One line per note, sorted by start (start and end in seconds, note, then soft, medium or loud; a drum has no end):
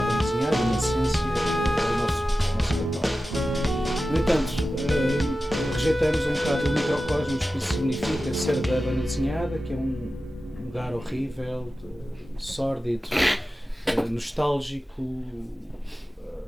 0.00 0.14 B1 loud
0.00 0.28 C#3 medium
0.00 0.28 F#3 medium
0.00 0.29 A3 medium
0.00 0.28 B3 medium
0.00 0.29 E4 medium
0.00 0.22 G#4 loud
0.10 closed hi-hat soft
0.20 0.51 A4 loud
0.20 kick medium
0.20 closed hi-hat medium
0.41 closed hi-hat soft
0.50 1.14 B1 loud
0.50 0.90 D#3 medium
0.50 0.91 G#3 medium
0.50 0.91 C#4 medium
0.50 0.81 F#4 loud
0.50 0.92 F#4 medium
0.50 0.92 B4 medium
0.50 snare loud
0.73 closed hi-hat medium
0.82 1.12 A4 loud
0.82 closed hi-hat medium
1.04 closed hi-hat soft
1.14 1.56 E2 medium
1.14 2.98 G#4 loud
1.14 kick loud
1.14 closed hi-hat medium
1.35 snare soft
1.35 closed hi-hat medium
1.43 1.69 C#3 medium
1.43 1.70 F#3 medium
1.43 1.70 B3 medium
1.43 1.71 E4 medium
1.43 closed hi-hat medium
1.47 1.71 G#4 medium
1.65 2.00 D2 medium
1.65 kick medium
1.65 closed hi-hat soft
1.78 snare loud
1.98 closed hi-hat medium
2.08 2.33 E2 medium
2.08 kick medium
2.08 closed hi-hat medium
2.29 closed hi-hat medium
2.39 2.64 F#2 loud
2.39 closed hi-hat medium
2.60 kick medium
2.60 snare soft
2.60 closed hi-hat medium
2.69 2.96 F#2 loud
2.69 2.94 C#3 medium
2.69 2.95 F#3 medium
2.69 2.95 B3 medium
2.69 2.96 E4 medium
2.69 2.96 G#4 medium
2.69 kick medium
2.69 closed hi-hat medium
2.93 closed hi-hat medium
3.01 3.18 B1 medium
3.01 snare loud
3.24 closed hi-hat medium
3.31 3.49 C2 medium
3.31 3.61 C#3 medium
3.31 3.62 F#3 medium
3.31 3.63 B3 medium
3.31 3.64 E4 medium
3.31 3.65 G#4 medium
3.31 closed hi-hat medium
3.35 3.68 C#4 medium
3.53 3.62 C#2 medium
3.53 closed hi-hat soft
3.62 4.06 D2 medium
3.62 4.53 C#3 medium
3.62 4.53 F#3 soft
3.62 4.54 B3 medium
3.62 4.54 E4 soft
3.62 4.54 A4 medium
3.62 kick loud
3.62 closed hi-hat medium
3.67 4.00 F#4 medium
3.85 snare soft
3.85 closed hi-hat medium
3.96 4.59 A4 medium
3.96 closed hi-hat medium
4.15 4.59 B1 medium
4.15 kick medium
4.15 closed hi-hat soft
4.27 snare loud
4.47 closed hi-hat medium
4.56 4.89 D2 medium
4.56 4.87 C#3 medium
4.56 4.88 F#3 medium
4.56 4.88 B3 medium
4.56 4.89 E4 medium
4.56 4.90 A4 medium
4.56 kick medium
4.56 closed hi-hat medium
4.77 closed hi-hat medium
4.88 5.14 B1 medium
4.88 5.28 C#3 medium
4.88 5.28 F#3 medium
4.88 5.29 B3 medium
4.88 5.29 E4 medium
4.88 5.30 A4 medium
4.88 5.24 B4 loud
4.88 kick medium
4.88 closed hi-hat medium
5.09 closed hi-hat soft
5.20 5.53 A4 medium
5.20 kick medium
5.20 closed hi-hat medium
5.41 closed hi-hat soft
5.50 6.02 B1 medium
5.50 5.90 D#3 medium
5.50 5.91 G#3 medium
5.50 5.91 C#4 medium
5.50 5.92 F#4 medium
5.50 7.98 B4 medium
5.50 5.92 B4 medium
5.50 snare loud
5.72 closed hi-hat soft
5.83 closed hi-hat medium
6.03 closed hi-hat soft
6.14 6.56 E2 medium
6.14 kick medium
6.14 closed hi-hat medium
6.35 snare soft
6.35 closed hi-hat soft
6.44 7.34 C#3 medium
6.44 7.34 F#3 medium
6.44 7.35 B3 medium
6.44 7.35 E4 medium
6.44 7.36 G#4 medium
6.44 closed hi-hat medium
6.66 7.00 D2 medium
6.66 kick medium
6.66 closed hi-hat soft
6.76 snare medium
6.97 closed hi-hat soft
7.08 7.33 E2 medium
7.08 kick medium
7.08 closed hi-hat medium
7.28 closed hi-hat soft
7.41 7.65 F#2 loud
7.41 closed hi-hat medium
7.60 snare soft
7.60 closed hi-hat soft
7.69 8.30 D3 medium
7.69 8.31 G3 medium
7.69 8.32 C4 medium
7.69 8.33 F4 medium
7.69 8.33 A4 medium
7.69 kick medium
7.69 closed hi-hat medium
7.92 closed hi-hat soft
8.02 8.52 D#2 medium
8.02 snare loud
8.23 closed hi-hat soft
8.31 8.63 D3 medium
8.31 8.64 G3 medium
8.31 8.64 C4 medium
8.31 8.65 F4 medium
8.31 8.65 A4 medium
8.31 closed hi-hat medium
8.53 12.57 D#3 medium
8.53 closed hi-hat soft
8.61 12.60 B1 medium
8.61 12.59 G#3 medium
8.61 12.61 C#4 medium
8.61 kick medium
8.61 ride medium
8.68 12.62 F#4 medium
8.68 12.64 B4 medium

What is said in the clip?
à banda desenhada e, na essência, é o nosso, nosso catálogo. No entanto, uh, rejeitamos um bocado o microcosmos que isso significa ser da banda desenhada, que é um lugar horrível, de, sórdido, uh, nostálgico, uh,